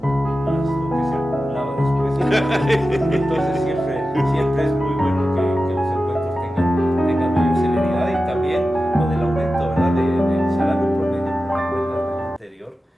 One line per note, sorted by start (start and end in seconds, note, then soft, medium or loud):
0.03 1.71 C#2 medium
0.03 0.38 B5 soft
0.25 0.60 G#4 soft
0.47 1.17 E3 soft
0.47 0.82 E5 soft
0.68 1.03 B5 soft
0.91 1.59 B3 soft
0.91 1.26 G#5 soft
1.12 1.46 G#4 soft
1.33 1.75 C#4 soft
1.33 1.67 E5 soft
1.56 1.76 B5 soft
1.78 2.56 C#2 soft
1.78 2.10 B5 soft
1.99 2.30 G#4 soft
2.21 2.56 B3 soft
2.21 2.56 D#4 soft
2.21 2.51 F#5 soft
2.41 2.60 B5 soft
2.61 4.15 C#2 medium
2.61 2.92 A5 soft
2.81 3.11 F#4 soft
3.01 3.63 E3 soft
3.01 3.31 E5 soft
3.22 3.51 A5 soft
3.38 4.01 C#4 soft
3.38 3.70 F#5 medium
3.57 3.89 F#4 soft
3.78 4.09 E5 soft
3.96 4.17 A5 soft
4.16 4.95 C#2 medium
4.16 4.49 B5 soft
4.38 4.70 G#4 soft
4.58 4.94 D#4 soft
4.58 4.90 E5 soft
4.80 4.99 B5 soft
4.99 6.53 F#2 medium
4.99 5.29 A#5 medium
5.17 5.49 G#4 soft
5.37 6.00 F#3 soft
5.37 5.69 E5 soft
5.56 5.88 A#5 soft
5.77 6.09 G#5 medium
5.95 6.28 G#4 soft
6.15 6.48 E5 medium
6.36 6.56 A#5 soft
6.57 7.33 F2 medium
6.57 6.88 A5 medium
6.77 7.08 G4 medium
6.98 7.32 D#4 soft
6.98 7.28 D#5 soft
7.17 7.36 A5 soft
7.36 8.89 E2 medium
7.36 7.67 G#5 medium
7.56 7.87 F#4 medium
7.76 8.38 F#3 soft
7.76 8.06 D5 medium
7.94 8.25 G#5 soft
8.14 8.45 F#5 medium
8.35 8.65 F#4 soft
8.54 8.85 D5 medium
8.75 8.94 G#5 medium
8.93 9.74 D#2 medium
8.93 9.25 G5 soft
9.16 9.47 F4 soft
9.36 9.68 C#5 medium
9.54 9.75 G5 soft
9.76 12.37 F2 medium
9.76 10.10 A5 medium
9.97 10.31 G4 soft
10.19 10.87 G3 soft
10.19 10.53 D5 soft
10.38 10.73 A5 soft
10.60 11.31 D4 soft
10.60 10.95 G5 soft
10.81 11.17 G4 soft
11.02 11.39 D5 soft
11.26 11.63 A5 soft
11.49 11.86 D5 soft
11.49 12.37 G5 soft
11.49 12.37 C6 soft
11.55 12.37 D6 soft
11.55 12.37 A6 soft
11.72 12.09 G4 soft
11.95 12.33 D5 soft
12.19 12.37 A5 soft